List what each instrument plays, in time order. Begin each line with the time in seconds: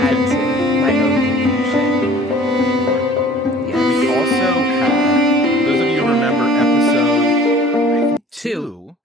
Already playing: felt piano A3 C4, cello B3
0.02 felt piano C4
0.31 cello C4, felt piano D4
0.59 felt piano F4
0.88 felt piano A3, cello D4
1.16 felt piano C4, cello C4
1.45 cello B3, felt piano C4
1.73 felt piano D4
2.02 cello A3, felt piano G4
2.30 cello B3, felt piano C5
2.59 felt piano C4
2.87 felt piano C5
3.17 felt piano C5
3.45 felt piano C4
3.73 cello B3, felt piano E4
4.02 cello C4, felt piano G4
4.31 felt piano B3
4.59 felt piano C4
4.87 felt piano B3, cello D4
5.16 felt piano C4
5.44 cello C4, felt piano E4
5.73 felt piano G4
6.01 cello A#3, felt piano A#3
6.30 cello D4, felt piano D4
6.59 felt piano A#3
6.88 felt piano D4
7.16 felt piano F4
7.45 felt piano A#4
7.74 felt piano A#3
8.02 felt piano D4